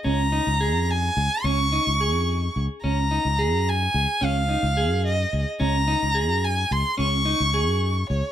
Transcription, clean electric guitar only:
X:1
M:5/8
L:1/8
Q:1/4=108
K:Ebdor
V:1 name="Clean electric guitar"
D E A2 z | D E A2 z | D E A2 z | D E A2 z |
D E A2 z | D E A2 z |]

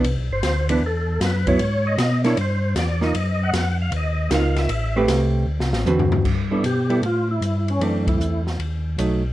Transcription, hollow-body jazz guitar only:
X:1
M:4/4
L:1/8
Q:"Swing" 1/4=155
K:G
V:1 name="Hollow-body jazz guitar"
z3 [E,B,D] z3 [F,B,E] | z3 [_B,DE] z3 [B,_E=F] | z6 [_B,_E=F]2 | z [A,CGB]3 z2 [D,CFB]2 |
z [G,B,EA] z [G,B,EA] z4 | [E,A,C]3 z3 [F,A,^D] z |]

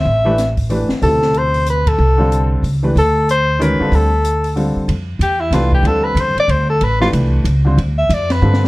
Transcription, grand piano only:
X:1
M:3/4
L:1/8
Q:"Swing" 1/4=186
K:Ddor
V:1 name="Grand piano"
z [E,A,DGB] z2 [E,A,DGB] z | [B,,C,F,EG]4- [B,,C,F,EG] z | z [D,G,CFA]3 z [E,A,DGB] | z4 [_E,^G,^C^F_B] [D,=G,=C=FA]- |
[D,G,CFA] z3 [D,G,CFA]2 | z4 [E,A,DGB]2 | [D,G,CFA]4- [D,G,CFA] z | z [E,A,DGB]3 z [D,G,CFc] |
z4 [D,G,CFA]2 |]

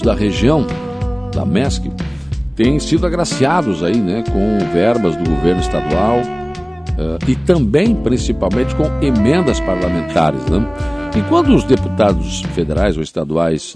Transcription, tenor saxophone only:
X:1
M:4/4
L:1/16
Q:"Swing 16ths" 1/4=92
K:Ephr
V:1 name="Tenor saxophone"
B,12- B,2 z2 | z4 D3 E F8 | ^F12 z4 | z4 C3 D E6 D2- |
D12- D2 z2 |]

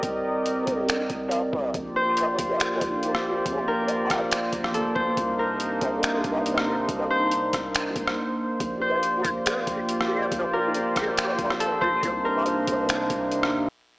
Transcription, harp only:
X:1
M:4/4
L:1/8
Q:1/4=140
K:Bb
V:1 name="Harp"
z8 | z c4- c z2 | z B4- B A c | z B4- B z2 |
z c6- c | z c4- c z2 | z B4- B A c | z B4- B z2 |]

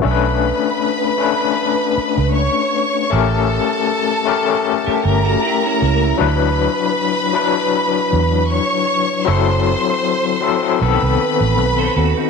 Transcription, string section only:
X:1
M:4/4
L:1/8
Q:"Swing 16ths" 1/4=78
K:Bm
V:1 name="String section"
[Bb]6 [cc']2 | [Aa]4- [Aa] [_B_b]3 | [Bb]6 [cc']2 | [=c=c']4 [Bb]4 |]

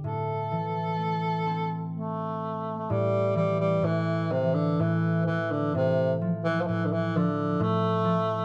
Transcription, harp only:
X:1
M:3/4
L:1/8
Q:1/4=63
K:Am
V:1 name="Harp" clef=bass
A,, E, A, C3 | A,, E, A,, E, A,, E, | A,, F, A,, F, A,, F, |]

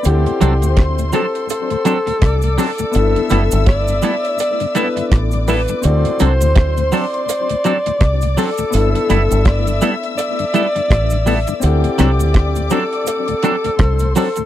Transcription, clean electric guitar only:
X:1
M:4/4
L:1/8
Q:"Swing 16ths" 1/4=83
K:G
V:1 name="Clean electric guitar"
z [F,CDA] z [F,CDA] z [F,CDA] z [F,CDA] | z [G,B,EA] z [G,B,EA] z [G,B,EA] z [G,B,EA] | z [F,CDA] z [F,CDA] z [F,CDA] z [F,CDA] | z [G,B,EA] z [G,B,EA] z [G,B,EA] z [G,B,EA] |
z [F,CDA] z [F,CDA] z [F,CDA] z [F,CDA] |]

